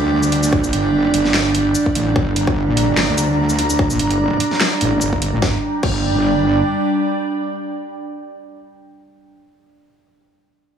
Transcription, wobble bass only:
Already playing: D2
0.64 A#1
0.73 G1
1.14 G1
1.95 A1
2.16 G1
2.47 G1
2.68 A#1
2.88 G1
3.09 D2
3.90 A#1
3.99 G1
4.81 A1
5.02 G1
5.33 A1
5.42 G1
5.83 G1

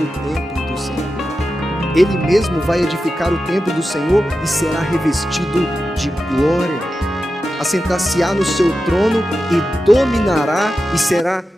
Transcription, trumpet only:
2.42 F4
3.03 G#4
3.67 A#4
3.88 A#4
4.29 C5
4.52 A#4
4.93 G#4
5.15 G#4
6.18 F4
6.80 G#4
7.43 A#4
7.64 A#4
7.87 F#4
8.07 A#4
8.40 C#5
8.70 C5
8.89 A#4
9.13 G#4
9.33 G#4
9.96 F4
10.60 G#4

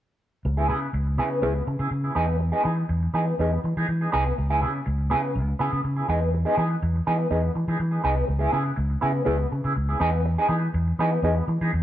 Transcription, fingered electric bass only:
0.45 C#2
0.69 C#3
0.93 C#2
1.18 C#3
1.42 C#2
1.67 C#3
1.80 C#3
1.91 C#3
2.16 E2
2.65 E3
2.89 E2
3.14 E3
3.39 E2
3.64 E3
3.77 E3
3.88 E3
4.14 C2
4.38 C#2
4.63 C#3
4.87 C#2
5.11 C#3
5.35 C#2
5.60 C#3
5.73 C#3
5.84 C#3
6.09 E2
6.57 E3
6.82 E2
7.07 E3
7.31 E2
7.55 E3
7.68 E3
7.80 E3
8.04 C2
8.29 C#2
8.53 C#3
8.77 C#2
9.03 C#3
9.26 C#2
9.52 C#3
9.65 C#3
9.76 C#2
10.00 E2
10.49 E3
10.74 E2
10.99 E3
11.22 E2
11.48 E3
11.61 E3
11.73 E2

